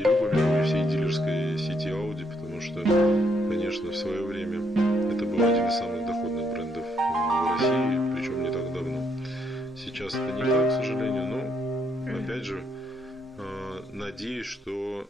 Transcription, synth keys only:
0.33 2.82 D#3 medium
0.33 2.83 A#3 medium
0.33 2.84 G4 medium
0.38 2.85 D#5 medium
2.85 4.72 G#3 medium
2.85 4.73 D#4 medium
2.85 4.74 F4 medium
2.90 4.75 C5 medium
4.76 5.40 G#3 medium
4.76 5.40 D#4 medium
4.76 5.41 F4 medium
4.76 5.41 C5 medium
5.38 7.56 A#3 medium
5.38 7.57 A#4 medium
5.38 7.58 D5 medium
5.43 7.59 F5 medium
6.98 7.14 G5 medium
6.98 7.14 A#5 medium
7.14 7.29 G#5 medium
7.14 7.29 C6 medium
7.30 7.45 A#5 medium
7.30 7.45 D6 medium
7.46 7.76 G5 medium
7.46 7.76 A#5 medium
7.59 10.09 C3 medium
7.59 10.09 C4 medium
7.59 10.10 G4 medium
7.64 10.11 D#5 medium
10.13 10.39 C3 medium
10.13 10.43 C4 medium
10.13 10.46 G4 soft
10.13 10.46 D#5 medium
10.41 13.58 C3 medium
10.41 13.61 C4 medium
10.47 13.65 G4 medium
10.47 13.68 D#5 medium

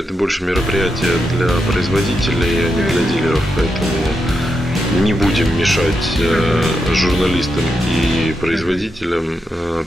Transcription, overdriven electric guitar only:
0.55 1.01 E2 medium
0.55 1.01 B2 loud
0.55 1.02 E3 medium
1.02 1.25 A#2 medium
1.02 1.25 F3 medium
1.02 1.26 A#3 medium
1.26 1.44 E2 medium
1.26 1.45 B2 medium
1.49 1.71 A2 medium
1.49 1.72 E3 medium
1.49 1.72 A3 medium
1.72 2.18 G2 medium
1.72 2.18 D3 medium
1.72 2.19 G3 medium
2.18 2.41 E2 medium
2.18 2.41 B2 medium
2.18 2.41 E3 loud
2.42 2.88 A2 medium
2.42 2.88 E3 medium
2.42 2.89 A3 loud
2.89 3.34 E2 medium
2.89 3.35 B2 medium
2.89 3.35 E3 medium
3.35 3.58 G2 medium
3.35 3.58 D3 medium
3.35 3.58 G3 loud
3.58 4.04 B2 medium
3.58 4.05 F#3 medium
3.58 4.05 B3 loud
4.04 4.27 E2 medium
4.04 4.28 B2 medium
4.04 4.28 E3 loud
4.28 4.75 E2 loud
4.28 4.75 B2 loud
4.28 4.75 E3 loud
4.75 4.98 A#2 medium
4.75 4.98 F3 medium
4.75 4.99 A#3 medium
4.99 5.18 E2 medium
4.99 5.18 B2 medium
5.22 5.45 A2 medium
5.22 5.45 E3 medium
5.22 5.46 A3 loud
5.45 5.92 G2 medium
5.45 5.92 D3 medium
5.45 5.92 G3 medium
5.92 6.15 E2 medium
5.92 6.15 B2 loud
5.92 6.16 E3 medium
6.16 6.62 A#2 medium
6.16 6.62 F3 medium
6.16 6.63 A#3 loud
6.62 6.85 E2 medium
6.62 6.85 B2 medium
6.62 6.86 E3 medium
6.86 7.09 B2 medium
6.86 7.09 F#3 medium
6.86 7.10 B3 medium
7.10 7.56 D3 medium
7.10 7.56 A3 medium
7.10 7.57 D4 loud
7.57 8.03 B2 medium
7.57 8.03 F#3 medium
7.57 8.03 B3 medium
8.03 8.22 E3 medium
8.03 8.22 G3 medium
8.03 8.23 B3 loud
8.03 8.23 E4 loud

